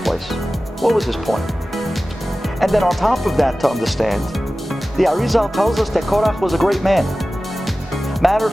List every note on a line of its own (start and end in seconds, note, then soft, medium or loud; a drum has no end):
0.00 0.27 C#3 medium
0.00 0.28 F#3 medium
0.00 0.27 A3 medium
0.00 0.28 A3 medium
0.00 0.27 C#4 medium
0.00 0.27 F#4 medium
0.00 0.28 F#4 medium
0.00 0.27 A4 medium
0.00 0.27 C#5 loud
0.06 0.23 F#1 medium
0.06 kick loud
0.06 clap loud
0.06 closed hi-hat medium
0.06 shaker medium
0.18 shaker soft
0.30 0.63 E1 loud
0.30 4.31 B2 medium
0.30 6.21 E3 medium
0.30 0.78 G#3 loud
0.30 4.31 G#3 medium
0.30 0.78 B3 medium
0.30 2.19 E4 medium
0.30 0.78 E4 medium
0.30 0.78 G#4 medium
0.30 0.78 B4 loud
0.30 open hi-hat medium
0.30 shaker soft
0.42 shaker medium
0.54 kick loud
0.54 closed hi-hat medium
0.54 shaker medium
0.66 shaker medium
0.78 open hi-hat medium
0.78 shaker medium
0.89 0.98 E2 loud
0.89 1.50 G#3 medium
0.89 1.50 B3 medium
0.89 1.50 E4 medium
0.89 1.50 G#4 medium
0.89 1.50 B4 loud
0.89 shaker medium
1.01 1.06 E2 medium
1.01 kick loud
1.01 clap loud
1.01 closed hi-hat medium
1.01 shaker medium
1.13 1.22 E2 loud
1.13 shaker medium
1.25 open hi-hat medium
1.25 shaker medium
1.37 1.45 E2 medium
1.37 shaker medium
1.49 1.65 E2 loud
1.49 kick loud
1.49 closed hi-hat medium
1.49 shaker medium
1.61 shaker medium
1.73 2.24 G#3 medium
1.73 2.24 B3 medium
1.73 2.24 E4 medium
1.73 2.25 G#4 medium
1.73 2.25 B4 medium
1.73 open hi-hat medium
1.73 shaker medium
1.85 1.93 E2 medium
1.85 shaker medium
1.97 2.13 E1 loud
1.97 kick loud
1.97 clap loud
1.97 closed hi-hat medium
1.97 shaker medium
2.09 shaker soft
2.20 2.37 F#1 loud
2.20 4.33 D#5 medium
2.20 open hi-hat medium
2.20 shaker medium
2.32 shaker medium
2.44 2.61 E1 loud
2.44 2.70 G#3 medium
2.44 2.70 B3 medium
2.44 2.70 E4 medium
2.44 2.70 G#4 medium
2.44 2.70 B4 medium
2.44 kick loud
2.44 closed hi-hat medium
2.44 shaker medium
2.56 shaker medium
2.68 2.85 E1 loud
2.68 open hi-hat medium
2.68 shaker medium
2.80 3.23 G#3 medium
2.80 3.23 B3 medium
2.80 3.23 E4 medium
2.80 3.23 G#4 medium
2.80 3.23 B4 loud
2.80 shaker medium
2.92 3.08 E1 loud
2.92 kick loud
2.92 clap loud
2.92 closed hi-hat medium
2.92 shaker medium
3.04 shaker medium
3.16 3.41 F#1 medium
3.16 open hi-hat medium
3.16 shaker medium
3.28 shaker medium
3.39 3.56 E1 medium
3.39 4.08 G#3 medium
3.39 4.08 B3 medium
3.39 4.08 E4 medium
3.39 4.08 G#4 medium
3.39 4.08 B4 loud
3.39 kick loud
3.39 closed hi-hat medium
3.39 shaker medium
3.52 shaker medium
3.63 open hi-hat medium
3.63 shaker medium
3.76 shaker medium
3.87 4.03 F#1 loud
3.87 kick loud
3.87 clap loud
3.87 closed hi-hat medium
3.87 shaker medium
3.99 shaker soft
4.11 4.27 B1 loud
4.11 open hi-hat medium
4.11 shaker medium
4.23 shaker medium
4.35 4.51 C#2 loud
4.35 8.52 C#3 medium
4.35 4.61 G#3 medium
4.35 6.23 G#3 medium
4.35 4.61 C#4 medium
4.35 6.23 E4 medium
4.35 4.61 E4 medium
4.35 4.61 G#4 medium
4.35 4.61 C#5 medium
4.35 kick loud
4.35 closed hi-hat medium
4.35 shaker medium
4.47 shaker medium
4.59 open hi-hat medium
4.59 shaker medium
4.70 4.79 C#3 loud
4.70 5.31 G#3 medium
4.70 5.31 C#4 medium
4.70 5.31 E4 medium
4.70 5.31 G#4 medium
4.70 5.31 C#5 loud
4.70 shaker medium
4.82 4.87 C#3 soft
4.82 kick loud
4.82 clap loud
4.82 closed hi-hat medium
4.82 shaker medium
4.94 5.03 C#3 medium
4.94 shaker medium
5.06 open hi-hat medium
5.06 shaker medium
5.18 5.31 C#2 medium
5.18 shaker medium
5.30 5.46 C#3 loud
5.30 kick loud
5.30 closed hi-hat medium
5.30 shaker medium
5.42 shaker medium
5.54 6.05 G#3 medium
5.54 6.05 C#4 medium
5.54 6.05 E4 medium
5.54 6.06 G#4 medium
5.54 6.06 D#5 loud
5.54 open hi-hat medium
5.54 shaker medium
5.66 5.74 C#2 medium
5.66 shaker medium
5.78 5.94 C#2 loud
5.78 kick loud
5.78 clap loud
5.78 closed hi-hat medium
5.78 shaker medium
5.89 shaker soft
6.02 6.18 E1 medium
6.02 open hi-hat medium
6.02 shaker medium
6.13 shaker medium
6.25 6.42 F#1 loud
6.25 7.90 F#3 medium
6.25 6.51 A3 medium
6.25 7.90 A3 medium
6.25 6.51 C#4 medium
6.25 7.90 F#4 medium
6.25 6.51 F#4 medium
6.25 6.51 A4 medium
6.25 6.51 C#5 loud
6.25 kick loud
6.25 closed hi-hat medium
6.25 shaker medium
6.37 shaker medium
6.49 6.66 F#1 loud
6.49 open hi-hat medium
6.49 shaker medium
6.61 7.04 A3 medium
6.61 7.04 C#4 medium
6.61 7.04 F#4 medium
6.61 7.04 A4 medium
6.61 7.04 C#5 loud
6.61 shaker medium
6.73 6.89 A1 loud
6.73 kick loud
6.73 clap loud
6.73 closed hi-hat medium
6.73 shaker medium
6.85 shaker medium
6.97 7.13 F#1 loud
6.97 open hi-hat medium
6.97 shaker medium
7.09 shaker medium
7.20 7.37 A1 loud
7.20 7.89 A3 medium
7.20 7.89 C#4 medium
7.20 7.89 F#4 medium
7.20 7.89 A4 medium
7.20 7.89 C#5 loud
7.20 kick loud
7.20 closed hi-hat medium
7.20 shaker medium
7.33 shaker medium
7.44 open hi-hat medium
7.44 shaker medium
7.57 shaker medium
7.68 7.84 F#1 medium
7.68 kick loud
7.68 clap loud
7.68 closed hi-hat medium
7.68 shaker medium
7.80 shaker soft
7.92 8.25 C#2 loud
7.92 8.52 F3 medium
7.92 8.52 G#3 medium
7.92 8.40 C#4 medium
7.92 8.40 D#4 medium
7.92 8.52 D#4 medium
7.92 8.40 F4 medium
7.92 8.40 G#4 medium
7.92 8.40 C#5 loud
7.92 open hi-hat medium
7.92 shaker medium
8.04 shaker medium
8.16 kick loud
8.16 closed hi-hat medium
8.16 shaker medium
8.28 shaker medium
8.40 open hi-hat medium
8.40 shaker medium